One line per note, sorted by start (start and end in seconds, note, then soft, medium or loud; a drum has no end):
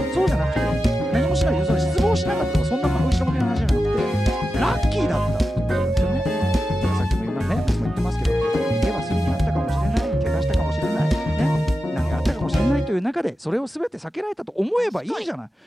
0.00 0.13 C4 medium
0.00 0.14 C#4 medium
0.00 0.14 D#4 medium
0.00 0.14 G#4 medium
0.00 0.53 A#4 medium
0.00 0.29 C5 medium
0.00 0.53 A#5 medium
0.00 muted clean electric guitar stroke medium
0.15 0.26 C#4 medium
0.15 0.20 D#4 soft
0.15 0.25 D#4 medium
0.15 0.20 G#4 soft
0.15 0.25 G#4 medium
0.15 0.25 C#5 medium
0.15 low conga medium
0.27 0.49 C#2 loud
0.27 0.86 D#5 loud
0.27 muted clean electric guitar stroke soft
0.27 kick loud
0.27 closed hi-hat medium
0.27 muted conga soft
0.27 high conga medium
0.42 0.54 C#4 medium
0.42 0.53 D#4 medium
0.42 0.53 G#4 medium
0.42 0.52 C5 medium
0.55 0.77 A#1 medium
0.55 0.70 C4 loud
0.55 0.71 C#4 medium
0.55 0.71 D#4 medium
0.55 1.11 G#4 medium
0.55 0.70 G#4 loud
0.55 0.71 G#4 loud
0.55 0.70 C5 loud
0.55 1.11 G#5 loud
0.55 open hi-hat medium
0.55 muted conga soft
0.55 high conga soft
0.71 muted clean electric guitar stroke medium
0.71 high conga medium
0.84 0.96 A#2 loud
0.84 1.11 C#5 medium
0.84 muted clean electric guitar stroke soft
0.84 kick loud
0.84 snare loud
0.84 closed hi-hat medium
0.99 1.12 C4 medium
0.99 1.12 C#4 medium
0.99 1.12 D#4 medium
0.99 1.12 G#4 medium
0.99 muted clean electric guitar stroke medium
0.99 high conga medium
1.11 1.25 D#2 medium
1.11 1.28 F#3 medium
1.11 1.29 C#4 loud
1.11 1.29 F4 loud
1.11 3.65 F#4 medium
1.11 1.28 A#4 loud
1.11 3.08 C#5 medium
1.11 3.65 F#5 medium
1.11 open hi-hat medium
1.11 muted conga soft
1.29 1.38 C#2 medium
1.29 1.39 D#3 medium
1.29 muted clean electric guitar stroke soft
1.41 1.62 D#2 loud
1.41 1.55 D#3 medium
1.41 1.57 F#3 loud
1.41 1.58 C#4 loud
1.41 1.58 F4 medium
1.41 1.58 A#4 loud
1.41 kick loud
1.41 closed hi-hat medium
1.41 muted conga soft
1.57 1.62 C#4 soft
1.57 1.62 F4 soft
1.69 1.91 D#2 loud
1.69 1.84 F#3 medium
1.69 1.84 C#4 medium
1.69 1.84 F4 medium
1.69 muted clean electric guitar stroke soft
1.69 open hi-hat medium
1.69 high conga medium
1.86 1.96 F#3 medium
1.86 1.96 C#4 medium
1.86 1.96 F4 medium
1.86 1.95 A#4 medium
1.98 2.19 F2 medium
1.98 2.13 D#3 medium
1.98 kick loud
1.98 snare loud
1.98 closed hi-hat medium
1.98 muted conga soft
2.13 muted clean electric guitar stroke soft
2.13 high conga medium
2.25 2.41 F#3 medium
2.25 2.43 F#3 medium
2.25 2.41 C#4 medium
2.25 2.43 C#4 medium
2.25 2.41 F4 loud
2.25 2.43 F4 medium
2.25 open hi-hat medium
2.25 low conga medium
2.29 2.42 A#4 medium
2.42 2.48 C#4 soft
2.42 2.48 F4 soft
2.42 muted clean electric guitar stroke soft
2.42 low conga medium
2.55 2.67 D#2 medium
2.55 muted clean electric guitar stroke soft
2.55 kick loud
2.55 closed hi-hat medium
2.55 muted conga soft
2.55 high conga medium
2.71 muted clean electric guitar stroke soft
2.83 2.95 C#2 medium
2.83 2.99 F#3 medium
2.83 2.98 F#3 medium
2.83 2.98 C#4 medium
2.83 2.99 C#4 medium
2.83 2.98 F4 loud
2.83 2.99 F4 medium
2.83 2.99 A#4 medium
2.83 open hi-hat medium
2.83 high conga medium
2.99 3.09 D#2 loud
2.99 3.10 F#3 medium
2.99 3.10 C#4 medium
2.99 3.09 F4 medium
2.99 3.09 C5 medium
2.99 high conga medium
3.12 3.24 F2 loud
3.12 3.19 C#4 soft
3.12 3.19 F4 soft
3.12 kick loud
3.12 snare medium
3.12 muted conga soft
3.27 3.37 D#2 medium
3.27 3.40 D#3 medium
3.27 3.39 F#3 medium
3.27 3.39 C#4 medium
3.27 3.39 F4 medium
3.27 3.40 C5 medium
3.27 high tom medium
3.27 high conga medium
3.40 3.55 F#3 medium
3.40 3.55 C#4 medium
3.40 3.55 F4 medium
3.40 muted clean electric guitar stroke soft
3.40 mid tom loud
3.40 muted conga soft
3.56 3.65 C#2 medium
3.56 muted clean electric guitar stroke soft
3.56 floor tom loud
3.69 3.90 G#1 loud
3.69 3.84 G#2 medium
3.69 3.84 D#3 medium
3.69 5.65 G#4 loud
3.69 3.99 G#4 medium
3.69 5.65 G#5 loud
3.69 muted clean electric guitar stroke soft
3.69 kick loud
3.69 closed hi-hat medium
3.69 muted conga soft
3.85 3.96 A#3 medium
3.85 3.97 D#4 medium
3.85 3.98 F#4 medium
3.85 3.97 D#5 medium
3.97 4.10 A#3 medium
3.97 4.12 A#3 loud
3.97 4.12 C4 medium
3.97 4.10 D#4 medium
3.97 4.12 F#4 loud
3.97 4.10 F#4 medium
3.97 4.11 C5 medium
3.97 4.57 C5 loud
3.97 open hi-hat medium
3.97 high conga medium
4.14 4.23 G#2 loud
4.14 4.19 C4 soft
4.14 4.19 F#4 soft
4.25 4.41 A#3 medium
4.25 4.41 C4 medium
4.25 4.42 D#4 medium
4.25 4.41 F#4 medium
4.25 4.41 C5 loud
4.25 kick loud
4.25 snare loud
4.25 closed hi-hat medium
4.42 4.54 G#2 medium
4.42 4.54 D#3 medium
4.42 high conga medium
4.54 4.75 A#1 loud
4.54 4.70 C4 medium
4.54 4.70 F#4 medium
4.54 4.84 F5 loud
4.54 muted clean electric guitar stroke soft
4.54 open hi-hat medium
4.54 low conga loud
4.68 4.80 A#3 soft
4.68 4.80 D#4 medium
4.68 4.80 F#4 medium
4.68 4.79 D#5 medium
4.68 low conga medium
4.83 5.04 G#1 medium
4.83 4.98 G#2 medium
4.83 4.98 D#3 medium
4.83 5.72 D#5 loud
4.83 muted clean electric guitar stroke soft
4.83 kick loud
4.83 closed hi-hat medium
4.83 high conga medium
4.98 5.11 A#3 medium
4.98 5.09 A#3 medium
4.98 5.11 C4 medium
4.98 5.09 D#4 medium
4.98 5.09 F#4 medium
4.98 5.11 F#4 medium
4.98 5.08 C5 medium
5.11 5.33 G#1 medium
5.11 5.27 A#3 medium
5.11 5.18 C4 soft
5.11 5.28 D#4 medium
5.11 5.18 F#4 soft
5.11 5.27 F#4 medium
5.11 5.27 C5 medium
5.11 open hi-hat medium
5.11 muted conga soft
5.28 high conga medium
5.40 5.55 C4 medium
5.40 5.55 F#4 medium
5.40 muted clean electric guitar stroke soft
5.40 kick loud
5.40 snare loud
5.40 closed hi-hat medium
5.56 5.65 A#1 medium
5.56 5.68 G#2 medium
5.56 5.68 D#3 medium
5.56 muted clean electric guitar stroke soft
5.56 high conga medium
5.68 5.84 F#1 medium
5.68 5.85 A#3 medium
5.68 5.83 C4 medium
5.68 5.85 D#4 loud
5.68 5.83 F#4 medium
5.68 5.85 F#4 loud
5.68 5.85 C5 loud
5.68 6.80 C#5 medium
5.68 open hi-hat medium
5.84 5.94 F1 loud
5.84 muted clean electric guitar stroke soft
5.96 6.18 F#1 loud
5.96 6.12 F#3 medium
5.96 6.13 A3 medium
5.96 6.13 D#4 medium
5.96 6.13 F#4 medium
5.96 7.64 A4 medium
5.96 6.12 C#5 medium
5.96 7.64 A5 loud
5.96 kick loud
5.96 closed hi-hat medium
5.96 muted conga soft
6.13 muted clean electric guitar stroke medium
6.25 6.40 A3 loud
6.25 6.40 D#4 loud
6.25 6.40 G#4 loud
6.25 muted clean electric guitar stroke soft
6.25 open hi-hat medium
6.25 muted conga soft
6.25 high conga medium
6.40 6.51 F#2 medium
6.40 6.52 A3 medium
6.40 6.51 D#4 medium
6.40 6.47 D#4 soft
6.40 6.51 F#4 medium
6.40 6.47 G#4 soft
6.40 6.51 C#5 medium
6.54 6.69 D#4 medium
6.54 6.69 G#4 medium
6.54 muted clean electric guitar stroke soft
6.54 kick loud
6.54 snare loud
6.54 closed hi-hat medium
6.70 6.79 F#1 loud
6.70 6.82 F#3 medium
6.70 muted clean electric guitar stroke soft
6.70 high conga medium
6.81 7.04 F#2 medium
6.81 6.98 A3 medium
6.81 6.99 D#4 medium
6.81 6.98 D#4 medium
6.81 6.99 F#4 loud
6.81 6.98 G#4 medium
6.81 6.99 C#5 loud
6.81 open hi-hat medium
6.81 low conga loud
6.99 muted clean electric guitar stroke soft
6.99 low conga medium
7.11 7.26 F#3 medium
7.11 muted clean electric guitar stroke soft
7.11 kick loud
7.11 closed hi-hat medium
7.11 muted conga soft
7.11 high conga medium
7.27 7.39 A3 medium
7.27 7.39 D#4 medium
7.27 7.39 G#4 medium
7.27 muted clean electric guitar stroke medium
7.39 7.61 F#1 medium
7.39 7.55 A3 medium
7.39 7.55 D#4 medium
7.39 7.47 D#4 soft
7.39 7.56 F#4 medium
7.39 7.47 G#4 soft
7.39 7.56 C#5 loud
7.39 open hi-hat medium
7.39 muted conga soft
7.56 7.67 A3 medium
7.56 7.67 D#4 medium
7.56 7.66 F#4 medium
7.56 7.66 D#5 medium
7.56 high conga medium
7.68 7.89 A1 loud
7.68 7.83 D#4 medium
7.68 7.83 G#4 medium
7.68 muted clean electric guitar stroke soft
7.68 kick loud
7.68 snare loud
7.68 closed hi-hat medium
7.68 muted conga soft
7.85 7.96 F#3 medium
7.85 7.98 A3 medium
7.85 7.98 D#4 medium
7.85 7.97 F#4 medium
7.85 7.97 D#5 medium
7.85 high conga medium
7.96 8.39 A#1 medium
7.96 8.11 D#4 medium
7.96 9.93 G#4 medium
7.96 8.12 G#4 medium
7.96 9.93 G#5 loud
7.96 muted clean electric guitar stroke soft
7.96 open hi-hat medium
8.14 muted clean electric guitar stroke soft
8.24 8.40 A#2 medium
8.24 8.40 F3 medium
8.24 8.55 A#4 medium
8.24 muted clean electric guitar stroke soft
8.24 kick loud
8.24 closed hi-hat medium
8.24 muted conga soft
8.41 8.52 C#4 medium
8.41 8.53 D#4 medium
8.41 8.54 G#4 medium
8.41 8.54 C#5 loud
8.53 8.68 C4 loud
8.53 8.66 C#4 medium
8.53 8.68 C#4 medium
8.53 8.68 D#4 medium
8.53 8.66 D#4 medium
8.53 8.69 G#4 loud
8.53 8.67 G#4 medium
8.53 8.67 C5 medium
8.53 8.82 C#5 loud
8.53 open hi-hat medium
8.53 high conga medium
8.70 8.79 A#2 medium
8.70 8.76 D#4 soft
8.70 8.76 G#4 soft
8.70 muted clean electric guitar stroke soft
8.82 8.98 C#4 medium
8.82 8.97 D#4 medium
8.82 8.99 D#4 medium
8.82 8.97 G#4 medium
8.82 8.99 G#4 medium
8.82 8.98 C5 medium
8.82 9.42 F5 loud
8.82 kick loud
8.82 snare loud
8.82 closed hi-hat medium
8.82 muted conga soft
8.98 9.10 A#2 medium
8.98 9.10 F3 medium
8.98 high conga medium
9.10 9.33 F2 medium
9.10 9.26 D#4 medium
9.10 9.26 G#4 medium
9.10 muted clean electric guitar stroke soft
9.10 open hi-hat medium
9.10 muted conga soft
9.10 low conga medium
9.27 9.38 C#4 soft
9.27 9.37 D#4 medium
9.27 9.37 G#4 medium
9.27 9.37 C#5 medium
9.27 low conga medium
9.39 9.61 D#2 medium
9.39 9.54 A#2 medium
9.39 9.54 F3 medium
9.39 10.00 F5 loud
9.39 muted clean electric guitar stroke soft
9.39 kick loud
9.39 closed hi-hat medium
9.39 high conga medium
9.55 9.67 C4 medium
9.55 9.67 C#4 medium
9.55 9.66 C#4 medium
9.55 9.67 D#4 medium
9.55 9.65 D#4 medium
9.55 9.67 G#4 medium
9.55 9.65 G#4 medium
9.55 9.65 C5 medium
9.67 9.90 C#2 medium
9.67 9.89 C#4 medium
9.67 9.84 D#4 medium
9.67 9.75 D#4 soft
9.67 9.83 G#4 medium
9.67 9.75 G#4 soft
9.67 9.83 C5 medium
9.67 open hi-hat medium
9.84 muted clean electric guitar stroke soft
9.84 high conga medium
9.96 10.11 D#4 medium
9.96 10.11 G#4 medium
9.96 muted clean electric guitar stroke soft
9.96 kick loud
9.96 snare loud
9.96 closed hi-hat medium
10.01 10.57 C#5 medium
10.12 10.22 C#2 medium
10.12 10.24 A#2 medium
10.12 10.24 F3 medium
10.12 muted clean electric guitar stroke soft
10.12 high conga medium
10.24 10.42 D#2 medium
10.24 10.40 F#3 medium
10.24 10.41 C#4 medium
10.24 10.40 C#4 medium
10.24 10.41 F4 medium
10.24 10.40 F4 medium
10.24 12.50 A#4 medium
10.24 10.40 A#4 loud
10.24 12.50 A#5 loud
10.24 open hi-hat medium
10.24 muted conga soft
10.42 10.51 C#2 loud
10.42 muted clean electric guitar stroke medium
10.53 10.75 D#2 loud
10.53 10.69 D#3 medium
10.53 10.70 F#3 medium
10.53 10.70 C#4 medium
10.53 10.70 F4 medium
10.53 10.69 A#4 medium
10.53 kick loud
10.53 closed hi-hat medium
10.53 muted conga soft
10.58 12.52 D#5 medium
10.70 muted clean electric guitar stroke soft
10.82 10.97 F#3 loud
10.82 10.97 C#4 medium
10.82 10.96 F4 loud
10.82 muted clean electric guitar stroke soft
10.82 open hi-hat medium
10.82 high conga medium
10.98 11.08 D#3 medium
10.98 11.09 F#3 medium
10.98 11.03 C#4 soft
10.98 11.09 C#4 medium
10.98 11.03 F4 soft
10.98 11.09 F4 medium
10.98 11.08 A#4 medium
11.10 11.26 C#4 medium
11.10 11.26 F4 medium
11.10 kick loud
11.10 snare loud
11.10 closed hi-hat medium
11.10 muted conga soft
11.26 11.37 D#2 loud
11.26 11.38 D#3 medium
11.26 muted clean electric guitar stroke soft
11.26 high conga medium
11.38 11.61 D#3 loud
11.38 11.60 F#3 medium
11.38 11.54 C#4 medium
11.38 11.56 C#4 loud
11.38 11.54 F4 medium
11.38 11.55 F4 loud
11.38 11.55 A#4 loud
11.38 open hi-hat medium
11.38 low conga medium
11.55 muted clean electric guitar stroke soft
11.55 low conga medium
11.67 11.82 D#3 medium
11.67 muted clean electric guitar stroke soft
11.67 kick loud
11.67 closed hi-hat medium
11.67 high conga medium
11.83 11.95 F#3 medium
11.83 11.95 C#4 medium
11.83 11.95 F4 medium
11.83 muted clean electric guitar stroke soft
11.96 12.30 D#2 medium
11.96 12.14 F#3 medium
11.96 12.03 C#4 soft
11.96 12.14 C#4 medium
11.96 12.03 F4 soft
11.96 12.13 F4 medium
11.96 12.13 A#4 medium
11.96 open hi-hat medium
12.12 12.24 F#3 medium
12.12 12.23 C#4 medium
12.12 12.23 F4 medium
12.12 12.23 C5 medium
12.12 high conga medium
12.25 12.40 D#3 medium
12.25 muted clean electric guitar stroke soft
12.25 kick loud
12.25 snare loud
12.25 closed hi-hat medium
12.41 12.53 F#3 medium
12.41 12.53 C#4 medium
12.41 12.54 C#4 medium
12.41 12.53 F4 medium
12.41 12.54 F4 medium
12.41 12.54 C5 medium
12.41 high conga medium
12.41 low conga medium
12.53 12.81 C#2 medium
12.53 12.76 F3 medium
12.53 12.72 G#3 medium
12.53 12.76 C4 medium
12.53 12.73 D#4 medium
12.53 12.77 D#4 medium
12.53 12.81 F4 medium
12.53 12.73 F4 medium
12.53 12.73 C5 loud
12.53 12.81 C#5 medium
12.53 12.80 D#5 medium
12.53 12.80 G#5 medium
12.53 kick loud
12.53 crash medium
12.53 high conga medium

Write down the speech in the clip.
そうじゃなくて何もしないでその失望しなかったとかそんな後ろ向きな話じゃなくて、うん。ラッキーだったっていうことなんですよね。うんだからさっきも今ねいつも言ってますけど旅行に行けばスリにあったかもしれない、うん。怪我したかもしれない、うん。ね何があったかもしれないという中でそれを全て避けられたと思えばいいじゃない。